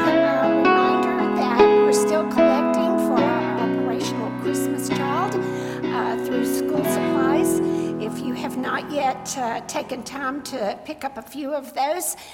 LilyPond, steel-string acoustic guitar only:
\new Staff \with { instrumentName = "Steel-string acoustic guitar" } { \time 4/4 \key e \major \tempo 4 = 67 <cis gis b e' gis'>8 <b e' gis'>8 <gis b e' gis'>8 <b e' gis'>8 <cis gis b e' gis'>4 <gis b e' gis'>4 | <b, dis fis cis' dis' b'>8 <fis cis' dis' b'>8 <fis cis' dis' b'>8 <fis cis' dis' b'>8 <b, dis fis cis' dis' b'>4 <fis cis' dis' b'>8 <fis cis' dis' b'>8 | <e fis b fis' gis'>1 | }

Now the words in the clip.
Uh, reminder that we're still collecting for our Operation Christmas Child uh, through school supplies. If you have not yet uh, taken time to pick up a few of those,